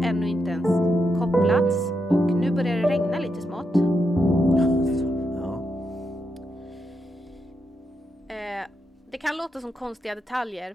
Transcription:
Already playing: F2 F3 E4 A4 C5
0.64 F3 E4 A4
1.34 G2 B4
2.10 F3 D4 G4
2.83 D5
3.74 F3 D4 G4
4.16 C2
4.22 G2
4.29 E3
4.36 G3
4.42 C4
4.49 E4 E5

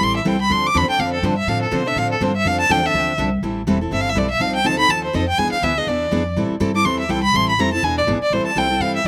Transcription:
0.00 A1 E3 G3 C4 E4 A4 C6
0.17 E5
0.25 C2 E3 G3 C4 E4 A4 G5
0.42 B5
0.49 D2 D3 F3 C4 D4 A4 C6
0.66 D6
0.74 E2 D3 F3 C4 D4 A4 B5
0.88 C4 D4 A4 G5, muted upright bass stroke
0.99 F2 D3 F3 C4 D4 A4 F5
1.13 A4
1.22 G2 D3 F3 C4 D4 A4 C5
1.38 E5
1.47 A2 D3 F3 C4 D4 A4 F5
1.62 A4
1.71 B2 D3 F3 C4 D4 A4 C5
1.86 C4 D4 A4 E5
1.96 A2 D3 F3 C4 D4 A4 F5
2.12 A4
2.21 G2 D3 F3 C4 D4 A4 C5
2.36 E5
2.45 F2 D3 F3 C4 D4 A4 F5
2.61 A5
2.69 E2 D3 F3 C4 D4 A4 G5
2.83 C4 D4 A4 E5
2.93 D2 D3 F3 C4 D4 A4
3.18 C2 D3 F3 C4 D4 A4
3.43 A1 E3 G3 C4 E4 A4
3.67 E1 E3 G3 C4 E4 A4
3.81 C4 E4 A4
3.91 G1 E3 G3 C4 E4 A4 E5
4.01 F5
4.09 E5
4.15 B1 E3 G3 C4 E4 A4 D5
4.31 E5
4.40 C2 F3 C4 D#4 A4 F5
4.56 G5
4.64 D2 F3 C4 D#4 A4 A5
4.77 C4 D#4 A4 B5
4.88 D#2 F3 C4 D#4 A4 A5
5.04 C5
5.13 F2 F3 C4 D#4 A4 D#5
5.29 G5
5.38 E2 E3 B3 D4 G#4 G#5
5.52 F5, muted upright bass stroke
5.62 D2 E3 B3 D4 G#4 E5
5.78 B3 D4 G#4 D#5
5.87 E2 E3 B3 D4 G#4 D5
6.11 F2 E3 B3 D4 G#4
6.36 A2 E3 G3 C4 E4 A4
6.50 muted upright bass stroke
6.60 G2 E3 G3 C4 E4 A4
6.74 C4 E4 A4 D6
6.85 E2 E3 G3 C4 E4 A4 C6
7.00 E5
7.09 C2 E3 G3 C4 E4 A4 G5
7.24 B5
7.34 A1 E3 G3 C4 E4 A4 C6
7.49 B5
7.58 F1 E3 G3 C4 E4 A4 A#5
7.72 C4 E4 A4 A5
7.83 E1 E3 B3 D4 G#4 G#5
7.98 D5
8.07 G#1 E3 B3 D4 G#4
8.20 D5, muted upright bass stroke
8.30 A1 E3 G3 C4 E4 A4 C5
8.45 A5, muted upright bass stroke
8.55 C2 E3 G3 C4 E4 A4 G5
8.70 C4 E4 A4
8.80 G2 E3 G3 C4 E4 A4 F5
8.96 E5
9.04 C3

